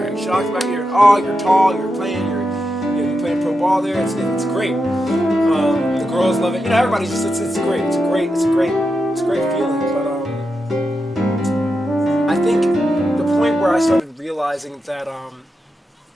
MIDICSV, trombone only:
0, 0, Header, 1, 2, 480
1, 0, Start_track
1, 0, Tempo, 451467
1, 344, Time_signature, 4, 2, 24, 8
1, 14883, End_track
2, 0, Start_track
2, 0, Title_t, "Trombone"
2, 0, Program_c, 0, 57
2, 0, Note_on_c, 0, 56, 87
2, 119, Note_on_c, 0, 57, 85
2, 135, Note_off_c, 0, 56, 0
2, 585, Note_off_c, 0, 57, 0
2, 591, Note_on_c, 0, 59, 92
2, 1035, Note_off_c, 0, 59, 0
2, 1084, Note_on_c, 0, 57, 70
2, 1298, Note_off_c, 0, 57, 0
2, 1332, Note_on_c, 0, 56, 75
2, 1568, Note_on_c, 0, 57, 82
2, 1584, Note_off_c, 0, 56, 0
2, 2035, Note_on_c, 0, 59, 91
2, 2051, Note_off_c, 0, 57, 0
2, 3710, Note_off_c, 0, 59, 0
2, 4247, Note_on_c, 0, 57, 79
2, 4475, Note_on_c, 0, 59, 91
2, 4491, Note_off_c, 0, 57, 0
2, 4930, Note_off_c, 0, 59, 0
2, 4959, Note_on_c, 0, 60, 95
2, 5429, Note_on_c, 0, 64, 107
2, 5445, Note_off_c, 0, 60, 0
2, 5495, Note_on_c, 0, 65, 88
2, 5511, Note_off_c, 0, 64, 0
2, 5577, Note_on_c, 0, 64, 102
2, 5593, Note_off_c, 0, 65, 0
2, 5905, Note_on_c, 0, 62, 90
2, 5921, Note_off_c, 0, 64, 0
2, 6152, Note_on_c, 0, 60, 93
2, 6168, Note_off_c, 0, 62, 0
2, 6369, Note_off_c, 0, 60, 0
2, 6386, Note_on_c, 0, 58, 86
2, 7283, Note_off_c, 0, 58, 0
2, 8075, Note_on_c, 0, 60, 82
2, 8301, Note_on_c, 0, 62, 93
2, 8317, Note_off_c, 0, 60, 0
2, 8707, Note_on_c, 0, 65, 74
2, 8723, Note_off_c, 0, 62, 0
2, 8782, Note_on_c, 0, 64, 97
2, 8798, Note_off_c, 0, 65, 0
2, 9255, Note_on_c, 0, 67, 107
2, 9270, Note_off_c, 0, 64, 0
2, 9719, Note_off_c, 0, 67, 0
2, 9738, Note_on_c, 0, 65, 80
2, 9967, Note_on_c, 0, 63, 89
2, 9983, Note_off_c, 0, 65, 0
2, 10195, Note_off_c, 0, 63, 0
2, 10208, Note_on_c, 0, 61, 94
2, 11113, Note_off_c, 0, 61, 0
2, 11890, Note_on_c, 0, 58, 79
2, 12131, Note_on_c, 0, 60, 84
2, 12147, Note_off_c, 0, 58, 0
2, 12623, Note_on_c, 0, 62, 98
2, 12638, Note_off_c, 0, 60, 0
2, 13095, Note_on_c, 0, 65, 102
2, 13111, Note_off_c, 0, 62, 0
2, 13571, Note_on_c, 0, 63, 88
2, 13587, Note_off_c, 0, 65, 0
2, 13797, Note_off_c, 0, 63, 0
2, 13821, Note_on_c, 0, 60, 87
2, 14062, Note_on_c, 0, 62, 102
2, 14078, Note_off_c, 0, 60, 0
2, 14540, Note_on_c, 0, 64, 108
2, 14556, Note_off_c, 0, 62, 0
2, 14883, Note_off_c, 0, 64, 0
2, 14883, End_track
0, 0, End_of_file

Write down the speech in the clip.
very shocked about you. You're in awe. You're tall. You're playing. You're you know you're playing pro ball there. It's it's great. Um, the girls love it. You know everybody's just it's it's great. It's a great it's a great it's a great feeling. But um, I think the point where I started realizing that um,